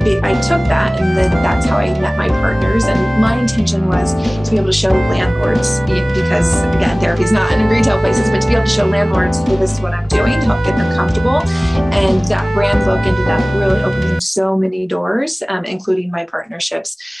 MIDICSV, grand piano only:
0, 0, Header, 1, 2, 480
1, 0, Start_track
1, 0, Key_signature, 0, "minor"
1, 0, Tempo, 652174
1, 1685, Time_signature, 4, 2, 24, 8
1, 10447, End_track
2, 0, Start_track
2, 0, Title_t, "Grand piano"
2, 0, Program_c, 0, 0
2, 162, Note_on_c, 0, 57, 65
2, 165, Note_on_c, 0, 60, 63
2, 166, Note_on_c, 0, 62, 58
2, 168, Note_on_c, 0, 67, 61
2, 170, Note_on_c, 0, 71, 77
2, 710, Note_off_c, 0, 57, 0
2, 712, Note_off_c, 0, 60, 0
2, 713, Note_off_c, 0, 62, 0
2, 713, Note_off_c, 0, 67, 0
2, 715, Note_off_c, 0, 71, 0
2, 962, Note_on_c, 0, 57, 66
2, 964, Note_on_c, 0, 59, 50
2, 966, Note_on_c, 0, 62, 68
2, 970, Note_on_c, 0, 67, 62
2, 971, Note_on_c, 0, 71, 78
2, 1010, Note_on_c, 0, 60, 62
2, 1026, Note_off_c, 0, 59, 0
2, 1462, Note_off_c, 0, 57, 0
2, 1464, Note_off_c, 0, 62, 0
2, 1466, Note_off_c, 0, 67, 0
2, 1466, Note_off_c, 0, 71, 0
2, 1486, Note_off_c, 0, 60, 0
2, 1680, Note_on_c, 0, 57, 71
2, 1686, Note_on_c, 0, 60, 67
2, 1688, Note_on_c, 0, 62, 65
2, 1690, Note_on_c, 0, 67, 66
2, 1690, Note_on_c, 0, 72, 85
2, 1932, Note_off_c, 0, 57, 0
2, 1935, Note_off_c, 0, 60, 0
2, 1936, Note_off_c, 0, 62, 0
2, 1937, Note_off_c, 0, 67, 0
2, 1937, Note_off_c, 0, 72, 0
2, 2077, Note_on_c, 0, 57, 70
2, 2078, Note_on_c, 0, 59, 44
2, 2079, Note_on_c, 0, 62, 60
2, 2082, Note_on_c, 0, 67, 63
2, 2087, Note_on_c, 0, 74, 69
2, 2113, Note_off_c, 0, 59, 0
2, 2127, Note_on_c, 0, 60, 63
2, 2628, Note_off_c, 0, 57, 0
2, 2629, Note_off_c, 0, 62, 0
2, 2630, Note_off_c, 0, 67, 0
2, 2633, Note_off_c, 0, 74, 0
2, 2653, Note_off_c, 0, 60, 0
2, 2881, Note_on_c, 0, 57, 76
2, 2886, Note_on_c, 0, 60, 75
2, 2886, Note_on_c, 0, 62, 78
2, 2889, Note_on_c, 0, 69, 87
2, 2890, Note_on_c, 0, 67, 77
2, 3381, Note_off_c, 0, 57, 0
2, 3384, Note_off_c, 0, 60, 0
2, 3384, Note_off_c, 0, 62, 0
2, 3386, Note_off_c, 0, 67, 0
2, 3386, Note_off_c, 0, 69, 0
2, 3603, Note_on_c, 0, 57, 73
2, 3606, Note_on_c, 0, 60, 74
2, 3607, Note_on_c, 0, 62, 70
2, 3609, Note_on_c, 0, 67, 72
2, 3612, Note_on_c, 0, 69, 81
2, 3853, Note_off_c, 0, 57, 0
2, 3855, Note_off_c, 0, 60, 0
2, 3855, Note_off_c, 0, 62, 0
2, 3856, Note_off_c, 0, 67, 0
2, 3858, Note_off_c, 0, 69, 0
2, 3992, Note_on_c, 0, 57, 75
2, 3994, Note_on_c, 0, 60, 62
2, 3996, Note_on_c, 0, 62, 61
2, 3999, Note_on_c, 0, 67, 68
2, 4003, Note_on_c, 0, 71, 80
2, 4545, Note_off_c, 0, 57, 0
2, 4546, Note_off_c, 0, 60, 0
2, 4548, Note_off_c, 0, 62, 0
2, 4549, Note_off_c, 0, 67, 0
2, 4551, Note_off_c, 0, 71, 0
2, 4797, Note_on_c, 0, 57, 63
2, 4800, Note_on_c, 0, 59, 50
2, 4801, Note_on_c, 0, 62, 63
2, 4804, Note_on_c, 0, 67, 61
2, 4807, Note_on_c, 0, 74, 81
2, 4846, Note_on_c, 0, 60, 62
2, 4863, Note_off_c, 0, 59, 0
2, 5299, Note_off_c, 0, 57, 0
2, 5301, Note_off_c, 0, 62, 0
2, 5303, Note_off_c, 0, 67, 0
2, 5304, Note_off_c, 0, 74, 0
2, 5324, Note_off_c, 0, 60, 0
2, 5515, Note_on_c, 0, 57, 80
2, 5517, Note_on_c, 0, 60, 70
2, 5521, Note_on_c, 0, 67, 69
2, 5523, Note_on_c, 0, 62, 69
2, 5526, Note_on_c, 0, 72, 80
2, 5769, Note_off_c, 0, 57, 0
2, 5770, Note_off_c, 0, 60, 0
2, 5772, Note_off_c, 0, 67, 0
2, 5773, Note_off_c, 0, 62, 0
2, 5775, Note_off_c, 0, 72, 0
2, 5915, Note_on_c, 0, 57, 77
2, 5918, Note_on_c, 0, 60, 71
2, 5918, Note_on_c, 0, 62, 67
2, 5922, Note_on_c, 0, 67, 73
2, 5923, Note_on_c, 0, 71, 90
2, 6467, Note_off_c, 0, 57, 0
2, 6468, Note_off_c, 0, 60, 0
2, 6468, Note_off_c, 0, 62, 0
2, 6471, Note_off_c, 0, 67, 0
2, 6471, Note_off_c, 0, 71, 0
2, 6721, Note_on_c, 0, 57, 77
2, 6724, Note_on_c, 0, 60, 71
2, 6727, Note_on_c, 0, 62, 69
2, 6727, Note_on_c, 0, 67, 69
2, 6732, Note_on_c, 0, 71, 90
2, 7221, Note_off_c, 0, 57, 0
2, 7223, Note_off_c, 0, 60, 0
2, 7224, Note_off_c, 0, 62, 0
2, 7224, Note_off_c, 0, 67, 0
2, 7227, Note_off_c, 0, 71, 0
2, 7442, Note_on_c, 0, 57, 71
2, 7444, Note_on_c, 0, 60, 66
2, 7446, Note_on_c, 0, 62, 68
2, 7448, Note_on_c, 0, 67, 70
2, 7451, Note_on_c, 0, 72, 76
2, 7693, Note_off_c, 0, 57, 0
2, 7693, Note_off_c, 0, 60, 0
2, 7695, Note_off_c, 0, 62, 0
2, 7696, Note_off_c, 0, 67, 0
2, 7697, Note_off_c, 0, 72, 0
2, 7836, Note_on_c, 0, 57, 67
2, 7838, Note_on_c, 0, 60, 57
2, 7841, Note_on_c, 0, 62, 58
2, 7842, Note_on_c, 0, 67, 63
2, 7846, Note_on_c, 0, 71, 71
2, 8387, Note_off_c, 0, 57, 0
2, 8388, Note_off_c, 0, 60, 0
2, 8390, Note_off_c, 0, 62, 0
2, 8391, Note_off_c, 0, 67, 0
2, 8392, Note_off_c, 0, 71, 0
2, 8647, Note_on_c, 0, 57, 70
2, 8649, Note_on_c, 0, 60, 63
2, 8652, Note_on_c, 0, 62, 62
2, 8656, Note_on_c, 0, 67, 64
2, 8658, Note_on_c, 0, 74, 76
2, 9144, Note_off_c, 0, 57, 0
2, 9145, Note_off_c, 0, 60, 0
2, 9147, Note_off_c, 0, 62, 0
2, 9149, Note_off_c, 0, 67, 0
2, 9150, Note_off_c, 0, 74, 0
2, 9363, Note_on_c, 0, 57, 75
2, 9365, Note_on_c, 0, 60, 69
2, 9366, Note_on_c, 0, 62, 70
2, 9371, Note_on_c, 0, 67, 71
2, 9372, Note_on_c, 0, 71, 85
2, 9613, Note_off_c, 0, 57, 0
2, 9614, Note_off_c, 0, 60, 0
2, 9615, Note_off_c, 0, 62, 0
2, 9617, Note_off_c, 0, 67, 0
2, 9618, Note_off_c, 0, 71, 0
2, 9754, Note_on_c, 0, 57, 67
2, 9755, Note_on_c, 0, 60, 62
2, 9758, Note_on_c, 0, 62, 61
2, 9759, Note_on_c, 0, 67, 62
2, 9764, Note_on_c, 0, 71, 76
2, 10307, Note_off_c, 0, 57, 0
2, 10307, Note_off_c, 0, 60, 0
2, 10309, Note_off_c, 0, 62, 0
2, 10309, Note_off_c, 0, 67, 0
2, 10311, Note_off_c, 0, 71, 0
2, 10447, End_track
0, 0, End_of_file